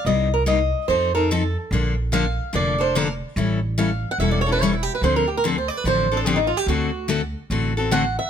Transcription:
X:1
M:4/4
L:1/16
Q:"Swing" 1/4=145
K:Dphr
V:1 name="Steel-string acoustic guitar"
e2 B2 e4 c2 B2 A2 z2 | z4 f4 d2 c2 B2 z2 | z4 f3 ^f =e d ^c =B c =E G B | c B G B A c d =B c3 A G E F G |
^F4 z8 ^f2 =e2 |]
V:2 name="Steel-string acoustic guitar"
[C,G,B,EG]2 z2 [C,G,B,EG]2 z2 [F,CEA]2 [CEA]2 [F,CEA]2 z2 | [D,F,B,DA]2 z2 [D,F,B,DA]2 z2 [D,F,B,DA]2 [B,DA]2 [D,F,B,DA]2 z2 | [=E,G,^C=EA]2 z2 [E,G,CEA]2 z2 [E,G,CEA]2 [CEA]2 [E,G,CEA]2 z2 | [D,F,CDA]2 z2 [D,F,CDA]2 z2 [D,F,CDA]2 [CDA]2 [D,F,CDA]2 z2 |
[D,A,C^FA]2 z2 [D,A,CFA]2 z2 [D,A,CFA]2 [CFA]2 [D,A,CFA]2 z2 |]
V:3 name="Upright bass" clef=bass
C,,8 F,,8 | B,,,8 F,,,8 | A,,,8 =E,,,8 | D,,8 A,,,8 |
D,,8 A,,,8 |]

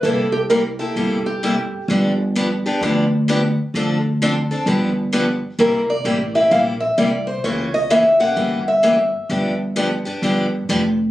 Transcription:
X:1
M:4/4
L:1/8
Q:"Swing" 1/4=130
K:C
V:1 name="Steel-string acoustic guitar"
A G _B A2 G3- | G z6 z | z8 | _B d2 e f e d c |
^c _e =e ^f2 e3- | e z6 z |]
V:2 name="Steel-string acoustic guitar"
[C,G,_B,EG] z [C,G,B,EG] [B,EG] [C,G,B,EG] z [C,G,B,EG] z | [D,F,B,DG] z [D,F,B,DG] [B,DG] [D,F,B,DG] z [D,F,B,DG] z | [D,F,CDA] z [D,F,CDA] [CDA] [D,F,B,DG] z [D,F,B,DG] z | [C,G,_B,EG] z [C,G,B,EG] [B,EG] [C,G,B,EG] z [C,G,B,EG] z |
[^C,E,^A,^CG] z [C,E,A,CG] [A,CG] [C,E,A,CG] z [C,E,A,CG] z | [D,F,B,DG] z [D,F,B,DG] [B,DG] [D,F,B,DG] z [D,F,B,DG] z |]
V:3 name="Upright bass" clef=bass
C,,4 G,,,4 | G,,,4 D,,4 | D,,4 G,,,4 | C,,2 A,,,2 _B,,,2 C,,2 |
^C,,4 G,,,4 | G,,,4 G,,,2 F,,,2 |]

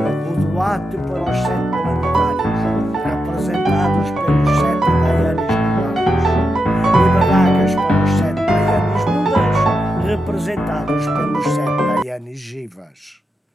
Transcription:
X:1
M:4/4
L:1/16
Q:"Swing" 1/4=200
K:D
V:1 name="Grand piano"
[Fd]12 z2 [Ee]2 | [Ff]2 [Afa]4 [B^gb]4 [cc']2 [Bb]3 [Aa]- | [Aa]2 [Ece]4 [Afa]6 z2 [Ff]2 | [Gg]2 [Bgb]4 [cc']4 [dd']2 [cc']3 [Bb]- |
[Bb]2 [EBe]4 [Aea]6 z2 [Ff]2 | [Gg]2 [Aea]4 [Bb]4 [cc']2 [Bb]3 [Aa]- | [Aa]2 [Fdf]4 [Bgb]6 z2 [Ee]2 | [^E^e]2 [Aea]4 [Bb]2 [^G^g]2 [Aa]2 [Bb]2 [cc']2 |
[Aea]12- [Aea]2 z2 | [dd']2 [ee']2 [dd']2 [Bb]2 [=c=c']2 [dd']2 [cc']2 [Bb]2 |]
V:2 name="Grand piano" clef=bass
D,4 [G,,,G,,]4 [A,,,A,,]4 [C,,C,]4 | [B,,,B,,]4 [F,B,D]4 [E,,,E,,]4 [^G,B,D]4 | [A,,,A,,]4 [G,A,C]4 [D,,D,]4 [F,A,D]4 | [G,,,G,,]4 [G,D]4 [D,,D,]4 [F,A,D]4 |
[E,,,E,,]4 [E,^G,D]4 [A,,,A,,]4 [=G,A,C]4 | [E,,,E,,]4 [G,A,C]4 [A,,,A,,]4 [=F,,,=F,,]4 | [F,,,F,,]4 [F,A,D]4 [G,,,G,,]4 [E,B,E]4 | [^G,,,^G,,]4 [G,,,G,,]4 [^E,B,D]4 [G,,,G,,]4 |
[A,,,A,,]4 [E,,,E,,]4 [E,A,C]4 [A,,,A,,]4 | D,4 [F,A,D]4 D,4 [F,A,D]4 |]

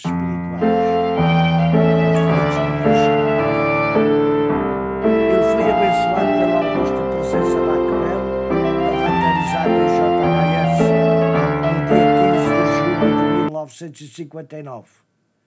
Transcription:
X:1
M:4/4
L:1/16
Q:1/4=107
K:F
V:1 name="Violin"
z4 f4 g3 f e3 ^c | d2 e2 f3 e d4 A4 | z4 e4 f4 e3 d | c12 d e f g |
a b a g f4 g3 f e3 ^c | d2 e2 f3 e d4 A4 |]
V:2 name="Grand piano"
F,,4 [A,CA]4 E,,4 [A,^CA]4 | D,,4 [A,DA]4 A,,4 [A,DA]4 | C,,4 [A,EA]4 B,,,4 [DG]4 | C,,4 [CFA]4 C,,4 [CEG]4 |
F,,4 [CFA]4 E,,4 [A,^CA]4 | D,,4 [A,DA]4 A,,4 [A,DA]4 |]
V:3 name="Cello"
z4 A,4 z4 A,4 | z4 A,4 z4 A,4 | z4 A,4 z4 G,4 | z4 F,4 z4 E,4 |
z4 A,4 z4 A,4 | z4 A,4 z4 A,4 |]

